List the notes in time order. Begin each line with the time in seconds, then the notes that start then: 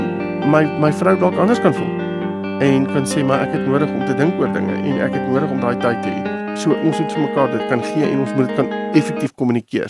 Already playing: G2 F3 A#3 D4 G4
0.20 D4
0.42 G4
0.65 D4
0.87 G2
1.10 D4
1.32 A#3
1.55 G4
1.77 F3
1.99 D4
2.22 G2
2.44 D4
2.66 G2
2.89 D4
3.11 C4
3.34 G4
3.56 G3
3.79 D4
4.01 G4
4.23 D4
4.46 G2
4.68 D4
4.91 C4
5.13 G4
5.36 G3
5.58 D4
5.81 G4
6.03 D4
6.25 G#3
6.48 D#4
6.70 A#3
6.93 G#4
7.15 A#3
7.37 D#4
7.60 G#4
7.82 D#4
8.04 G#3
8.27 D#4
8.49 A#3
8.71 G#4
8.94 A#3
9.17 D#4